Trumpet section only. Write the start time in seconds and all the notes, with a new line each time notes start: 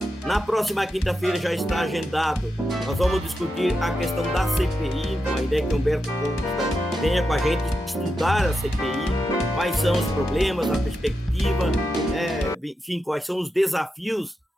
0.23 G4 D5 D#5 G5
1.23 G4 D5 D#5 F5
1.70 G4 A4 D5 F#5
2.70 G4 A4 C#5 E5
3.03 F4 A4 C5 D5
4.24 F#4 G#4 A#4 C5
5.25 F#4 G#4 A#4 C5
6.59 D4 G4 A#4 C5
7.40 D4 G4 A#4 C5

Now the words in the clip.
Na próxima quinta-feira já está agendado, nós vamos discutir a questão da CPI. Então, a ideia é que Humberto Costa venha com a gente estudar a CPI, quais são os problemas, a perspectiva, é, enfim, quais são os desafios